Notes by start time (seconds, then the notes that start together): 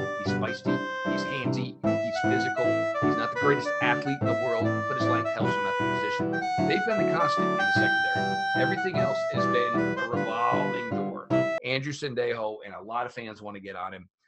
Already playing: D5
0.25 G2 B2 D3 G3 B3 G4 B4
0.46 C5
0.65 C3 E3 G3 D4 E4 C5
1.05 C3 E3 G3 D4 E4
1.44 C3 E3 G3 D4 E4
1.84 A2 E3 A3 C4 E4 E5
2.15 F#5
2.23 A2 E3 A3 C4 E4
2.56 E5
2.64 A2 E3 A3 C4 E4
2.95 D5
3.02 D3 A3 D4 F#4
3.35 B4
3.41 D3 A3 D4 F#4
3.65 D5
3.81 D3 A3 D4 F#4
4.06 F#5
4.21 A2 E3 A3 C4 E4
4.25 E5
4.60 A2 E3 A3 C4 E4
4.65 D5
4.99 A2 E3 A3 C4 E4
5.05 D5
5.25 E5
5.40 E2 B2 E3 G3 B3 E4
5.44 B4
5.79 E2 B2 E3 G3 B3 E4
6.19 E2 B2 E3 G3 B3 E4
6.33 G5
6.41 F#5
6.58 D3 F#3 A3 E4 F#4
6.90 E5
6.97 D3 F#3 A3 E4 F#4
7.19 D5
7.36 D3 F#3 A3 E4 F#4
7.59 G5
7.75 E2 B2 E3 G3 B3 E4
8.15 E2 B2 E3 G3 B3 E4
8.54 E2 B2 E3 G3 B3 E4
8.77 F#5
8.94 E2 B2 E3 G3 B3 E4 E5
9.33 E2 B2 E3 G3 B3 E4 D5
9.73 E2 B2 E3 G3 B3 E4 B4
9.96 C5
10.12 D3 G3 B3 F4 B4
10.52 D3 G3 B3 F4
10.91 D3 G3 B3 F4
11.30 C3 E3 G3 C4 E4 E5